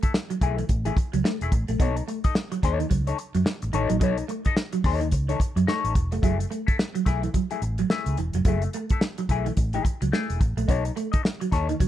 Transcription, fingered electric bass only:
0.03 muted fingered electric bass stroke soft
0.41 0.62 B1 medium
0.69 0.90 A1 loud
1.14 1.22 C#2 medium
1.41 1.49 E1 medium
1.52 1.64 A1 loud
1.69 1.77 A#1 medium
1.80 2.00 B1 loud
2.25 muted fingered electric bass stroke soft
2.63 2.83 D#2 medium
2.91 3.11 C#2 medium
3.35 3.43 F#2 medium
3.63 3.71 A1 medium
3.74 3.86 A1 loud
3.91 4.01 A#1 medium
4.01 4.22 B1 loud
4.46 muted fingered electric bass stroke soft
4.84 5.14 D#2 medium
5.12 5.33 C#2 loud
5.56 5.64 F#2 medium
5.84 5.93 A1 medium
5.95 6.12 E1 medium
6.12 6.20 F1 medium
6.23 6.44 F#1 loud
6.68 muted fingered electric bass stroke soft
7.06 7.27 B1 medium
7.62 7.83 A1 medium
8.06 8.15 C#2 medium
8.18 8.30 E1 medium
8.34 8.42 F1 medium
8.45 8.66 F#1 loud
8.91 muted fingered electric bass stroke soft
9.29 9.50 B1 medium
9.57 9.78 A1 loud
10.02 10.10 C#2 medium
10.30 10.38 E1 medium
10.41 10.53 A1 loud
10.57 10.65 A#1 medium
10.69 10.89 B1 loud
11.14 muted fingered electric bass stroke soft
11.52 11.73 D#2 medium
11.80 11.87 C#2 medium

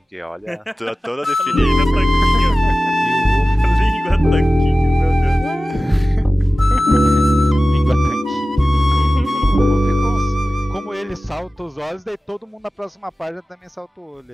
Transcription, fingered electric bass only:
1.58 2.71 F1 medium
3.25 3.58 G1 medium
3.58 3.87 A1 medium
4.10 4.24 D#1 medium
4.24 5.38 E1 medium
5.77 muted fingered electric bass stroke soft
5.91 6.21 F#1 medium
6.25 6.54 F#1 medium
6.58 6.74 G1 medium
6.91 8.05 D2 medium
8.58 8.91 C#2 medium
8.91 9.21 D2 medium
9.43 9.56 F#1 medium
9.57 10.71 G1 medium
11.09 muted fingered electric bass stroke soft
11.24 11.54 A1 medium
11.58 11.87 A1 medium
11.91 12.07 F#1 medium

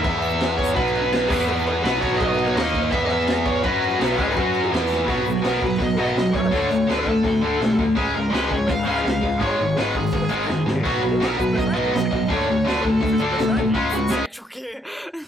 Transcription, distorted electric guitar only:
0.02 0.75 E3 loud
0.02 0.75 B3 loud
0.02 0.75 E4 loud
0.75 1.29 B2 loud
0.75 1.29 F#3 loud
0.75 1.28 B3 loud
1.29 1.83 E3 medium
1.29 1.83 B3 loud
1.29 1.84 E4 loud
1.83 2.18 B2 loud
1.83 2.20 F#3 loud
1.83 2.20 B3 loud
2.20 2.55 B2 loud
2.20 2.56 F#3 loud
2.20 2.56 B3 loud
2.56 2.91 D#3 loud
2.56 2.92 A#3 loud
2.56 2.92 D#4 loud
2.92 3.63 E3 loud
2.92 3.64 B3 loud
2.92 3.64 E4 loud
3.64 3.98 F#3 loud
3.64 3.99 C#4 loud
3.64 4.00 F#4 loud
3.99 4.17 B2 medium
3.99 4.17 F#3 medium
3.99 4.18 B3 loud
4.17 4.33 C#3 medium
4.17 4.35 G#3 medium
4.17 4.35 C#4 loud
4.33 4.70 F#3 loud
4.33 4.71 C#4 loud
4.33 4.71 F#4 loud
4.71 5.05 E3 medium
4.71 5.06 B3 loud
4.71 5.07 E4 loud
5.06 5.24 B2 medium
5.06 5.24 F#3 loud
5.06 5.25 B3 loud
5.26 5.41 B2 medium
5.26 5.42 F#3 medium
5.42 5.60 B2 medium
5.42 5.60 F#3 medium
5.42 5.61 B3 loud
5.61 5.77 B2 medium
5.61 5.78 F#3 medium
5.78 5.96 B2 medium
5.78 5.96 F#3 medium
5.97 6.15 B2 medium
5.97 6.15 F#3 medium
5.97 6.15 B3 loud
6.16 6.32 B2 medium
6.16 6.32 F#3 medium
6.33 6.50 B2 medium
6.33 6.50 F#3 medium
6.51 6.69 D3 loud
6.51 6.69 A3 loud
6.51 6.69 D4 loud
6.70 6.86 D3 medium
6.70 6.87 A3 medium
6.87 7.05 D3 medium
6.87 7.06 A3 loud
6.87 7.06 D4 loud
7.07 7.22 D3 medium
7.07 7.23 A3 medium
7.24 7.40 D3 medium
7.24 7.41 A3 medium
7.42 7.59 D3 medium
7.42 7.60 A3 medium
7.42 7.60 D4 medium
7.61 7.77 D3 medium
7.61 7.77 A3 medium
7.79 7.95 D3 medium
7.79 7.96 A3 medium
7.95 8.13 C#3 loud
7.95 8.13 G#3 loud
7.95 8.14 C#4 loud
8.15 8.29 C#3 medium
8.15 8.30 G#3 medium
8.30 8.48 C#3 medium
8.30 8.48 G#3 medium
8.30 8.50 C#4 loud
8.49 8.66 C#3 medium
8.49 8.67 G#3 medium
8.68 8.84 C#3 medium
8.68 8.85 G#3 medium
8.85 9.02 C#3 medium
8.85 9.03 G#3 medium
8.85 9.04 C#4 medium
9.04 9.20 C#3 medium
9.04 9.20 G#3 medium
9.21 9.38 C#3 medium
9.21 9.39 G#3 medium
9.39 9.57 G#2 medium
9.39 9.58 D#3 loud
9.39 9.58 G#3 loud
9.60 9.76 G#2 medium
9.60 9.76 D#3 medium
9.77 9.94 G#2 medium
9.77 9.95 D#3 medium
9.77 9.95 G#3 medium
9.96 10.12 G#2 medium
9.96 10.12 D#3 medium
10.13 10.28 G#2 medium
10.13 10.29 D#3 medium
10.29 10.46 G#2 medium
10.29 10.46 D#3 loud
10.29 10.48 G#3 loud
10.47 10.65 G#2 medium
10.47 10.65 D#3 medium
10.66 10.83 G#2 medium
10.66 10.83 D#3 medium
10.83 11.01 B2 loud
10.83 11.01 F#3 loud
10.83 11.02 B3 loud
11.02 11.19 B2 medium
11.02 11.19 F#3 medium
11.20 11.35 B2 medium
11.20 11.36 F#3 medium
11.20 11.38 B3 medium
11.36 11.54 B2 medium
11.36 11.55 F#3 medium
11.55 11.73 B2 medium
11.55 11.73 F#3 medium
11.74 11.91 B2 medium
11.74 11.91 F#3 loud
11.74 11.93 B3 medium
11.92 12.09 B2 medium
11.92 12.10 F#3 medium
12.11 12.28 B2 medium
12.11 12.28 F#3 medium
12.28 12.46 D3 loud
12.28 12.46 A3 loud
12.28 12.47 D4 loud
12.47 12.63 D3 medium
12.47 12.64 A3 medium
12.64 12.82 D3 loud
12.64 12.82 A3 medium
12.64 12.83 D4 loud
12.83 13.00 D3 medium
12.83 12.99 A3 medium
13.01 13.18 D3 medium
13.01 13.18 A3 medium
13.20 13.37 D3 medium
13.20 13.37 A3 medium
13.20 13.38 D4 loud
13.38 13.55 D3 medium
13.38 13.55 A3 medium
13.57 13.73 D3 medium
13.57 13.73 A3 medium
13.74 13.90 C#3 medium
13.74 13.91 G#3 loud
13.74 13.92 C#4 loud
13.92 14.08 C#3 medium
13.92 14.08 G#3 medium
14.09 14.26 C#3 medium
14.09 14.26 G#3 loud
14.09 14.26 C#4 loud

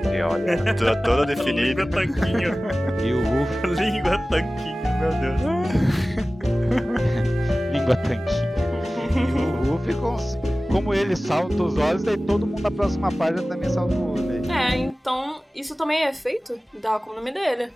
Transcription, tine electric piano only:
0.00 2.11 F4 soft
0.00 2.12 A4 soft
0.04 2.13 B4 soft
0.04 2.14 E5 soft
2.17 4.26 A4 medium
2.17 4.27 C#5 medium
2.21 4.28 E5 medium
4.30 5.61 A3 soft
4.30 5.62 D#5 soft
4.30 5.63 F5 medium
5.63 6.43 A3 soft
5.63 6.44 D#5 soft
5.63 6.44 G#5 soft
6.41 8.51 G4 medium
6.41 8.52 C5 medium
6.41 8.53 D5 medium
6.47 8.54 F4 medium
8.54 10.64 G#4 soft
8.54 10.65 B4 soft
8.58 10.66 D5 soft
8.58 10.67 F5 soft
9.89 10.14 G#5 soft
10.17 10.66 E5 medium
10.69 11.45 G#3 soft
10.69 11.45 B3 soft
10.69 11.46 C#4 soft
11.25 11.50 F#4 soft
11.50 11.76 G#4 medium
11.75 12.00 G#3 soft
11.75 12.00 B3 soft
11.75 12.00 C#4 soft
11.75 12.53 A4 soft
12.81 13.85 F#3 soft
12.81 13.85 C#4 soft
13.38 13.63 C5 medium
13.63 13.89 C#5 medium
13.88 14.90 F#3 soft
13.88 14.90 A#3 soft
13.88 14.90 C4 soft
13.88 14.90 F4 soft
13.88 14.66 D#5 medium

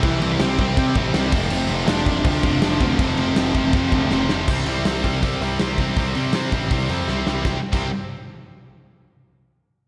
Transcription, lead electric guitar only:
0.03 0.38 E3 medium
0.03 0.40 E4 medium
0.41 0.59 C4 medium
0.41 0.58 C5 medium
0.60 0.94 C4 medium
0.60 0.94 C5 medium
1.88 2.80 D4 loud
1.88 2.77 D5 medium
2.81 4.25 C4 loud
2.81 4.25 C5 medium

